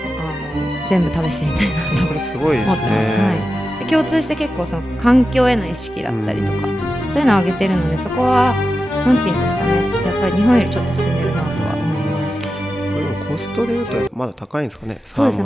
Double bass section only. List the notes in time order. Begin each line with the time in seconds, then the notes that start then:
0.05 C2
0.53 D2
0.99 D2
1.45 C2
1.92 C2
2.39 F1
2.85 G#1
3.31 G1
3.80 B1
4.30 C2
6.31 G1
6.79 F1
7.03 D#2
7.26 G1
7.49 F1
7.73 D2
7.95 D#2
8.19 G1
8.89 D2
9.12 D#2
9.35 F1
9.58 G1
10.05 F1
11.93 G1
13.87 C2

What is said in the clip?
あの、全部試してみたいなとこれすごいで思ってます。すね。はい。で、共通して結構その環境への意識だったりとかうん、そういうのを上げてるので、そこは、なんて言うんですかね。やっぱり日本よりちょっと進んでるなとは思います。これでもコストで言うとやっぱまだ高いんですかねそうですね。